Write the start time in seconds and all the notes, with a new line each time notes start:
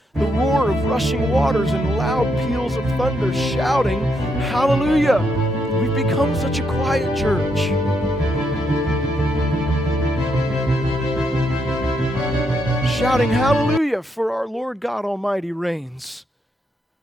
0.15 D2 D3 A3 E4 E5
0.32 D2 D3 A3 E4 E5
0.49 D2 D3 A3 E4 E5
0.66 D2 D3 A3 E4 E5
0.83 D2 D3 A3 E4 E5
0.99 D2 D3 A3 E4 E5
1.16 D2 D3 A3 D4 E4 E5
1.33 D2 D3 A3 E4 E5
1.49 D2 D3 A3 E4 E5
1.66 D2 D3 A3 E4 E5
1.83 D2 D3 A3 E4 E5
2.00 D2 D3 A3 E4 E5
2.16 C2 C3 C4 E4 C5
2.33 C2 C3 C4 E4 C5
2.50 C2 C3 C4 E4 C5
2.66 C2 C3 C4 E4 C5
2.83 C2 C3 C4 E4 C5
3.01 C2 C3 C4 E4 C5
3.17 C2 C3 G3 C4 E4 C5
3.34 C2 C3 C4 E4 C5
3.51 C2 C3 C4 E4 C5
3.67 C2 C3 C4 E4 C5
3.84 C2 C3 C4 E4 C5
4.00 C2 C3 C4 E4 C5
4.17 B1 B2 D4 F#4 C#5
4.34 B1 B2 D4 F#4 C#5
4.51 B1 B2 D4 F#4 C#5
4.68 B1 B2 D4 F#4 C#5
4.85 B1 B2 D4 F#4 C#5
5.02 B1 B2 D4 F#4 C#5
5.18 A1 A2 E4 A4 C#5
5.35 A1 A2 E4 A4 C#5
5.52 A1 A2 E4 A4 C#5
5.69 A1 A2 E4 A4 C#5
5.86 A1 A2 E4 A4 C#5
6.02 A1 A2 E4 A4 C#5
6.19 E1 E2 D4 G4 B4
6.36 E1 E2 D4 G4 B4
6.52 E1 E2 D4 G4 B4
6.70 E1 E2 D4 G4 B4
6.86 E1 E2 D4 G4 B4
7.03 E1 E2 D4 G4 B4
7.19 G1 G2 D4 A4 B4
7.36 G1 G2 D4 A4 B4
7.53 G1 G2 D4 A4 B4
7.69 G1 G2 D4 A4 B4
7.85 G1 G2 D4 A4 B4
8.01 G1 G2 D4 A4 B4
8.18 D2 D3 E4 A4 D5
8.35 D2 D3 D4 E4 A4 D5
8.52 D2 D3 E4 A4 D5
8.68 D2 D3 E4 A4 D5
8.85 D2 D3 E4 A4 D5
9.01 D2 D3 D4 E4 A4 D5
9.18 D2 D3 A3 E4 A4 D5
9.35 D2 D3 D4 E4 A4 D5
9.51 D2 D3 E4 A4 D5
9.67 D2 D3 E4 A4 D5
9.84 D2 D3 E4 A4 D5
10.00 D2 D3 D4 E4 A4 D5
10.17 C2 C3 E4 C5 E5
10.33 C2 C3 E4 C5 E5
10.50 C2 C3 G3 E4 C5 E5
10.66 C2 C3 E4 C5 E5
10.82 C2 C3 E4 C5 E5
10.99 C2 C3 G3 E4 C5 E5
11.15 C2 C3 E4 C5 E5
11.32 C2 C3 G3 E4 C5 E5
11.49 C2 C3 E4 C5 E5
11.65 C2 C3 E4 C5 E5
11.81 C2 C3 E4 C5 E5
11.98 C2 C3 G3 E4 C5 E5
12.14 B1 B2 D4 C#5 F#5
12.32 B1 B2 D4 C#5 F#5
12.48 B1 B2 D4 F#4 C#5 F#5
12.65 B1 B2 D4 C#5 F#5
12.82 B1 B2 D4 F#4 C#5 F#5
12.98 B1 B2 D4 C#5 F#5
13.15 A1 A2 E4 C#5 A5
13.31 A1 A2 E4 C#5 A5
13.48 A1 A2 E4 A4 C#5 A5
13.65 A1 A2 E4 C#5 A5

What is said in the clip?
the roar of rushing waters and loud peals of thunder shouting, Hallelujah! We've become such a quiet church. Shouting, Hallelujah, for our Lord God Almighty reigns.